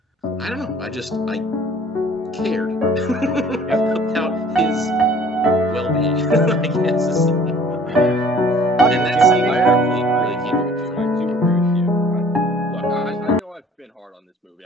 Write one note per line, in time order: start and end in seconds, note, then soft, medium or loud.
0.24 2.79 F#2 soft
0.69 2.35 C#3 soft
1.11 2.37 A3 soft
1.53 2.79 C#4 soft
1.95 2.80 F#4 soft
2.38 2.81 A3 soft
2.81 5.41 F#2 soft
2.81 4.11 A4 soft
2.81 3.67 C#5 soft
3.27 4.97 C#3 soft
3.70 4.57 A3 soft
3.70 4.60 E5 medium
4.16 5.42 C#4 soft
4.56 5.43 A3 soft
4.56 4.98 F#5 medium
5.00 5.41 F#5 medium
5.44 7.92 F#2 soft
5.44 6.30 A4 soft
5.44 6.33 E5 medium
5.89 7.51 D3 soft
6.30 7.14 E3 soft
6.30 7.51 A4 soft
6.30 7.51 D5 medium
6.75 7.93 F#3 soft
7.15 7.94 E3 soft
7.95 8.79 B2 medium
7.95 9.19 F#4 medium
7.95 8.82 D5 medium
8.38 9.22 F#3 soft
8.79 9.65 B2 soft
8.79 9.20 F#5 medium
9.21 10.50 F#3 soft
9.21 9.62 F#5 medium
9.65 10.51 B2 soft
9.65 12.32 D4 soft
9.65 12.32 B4 medium
10.53 11.40 C#3 medium
10.97 11.41 A3 soft
11.42 13.25 F3 soft
11.87 12.82 G#3 soft
12.35 13.26 C#3 soft
12.35 12.80 G#5 soft
12.83 13.28 G#3 soft
12.83 13.26 C#5 soft
13.28 13.39 F#2 soft
13.28 13.39 A3 soft
13.28 13.39 C#4 soft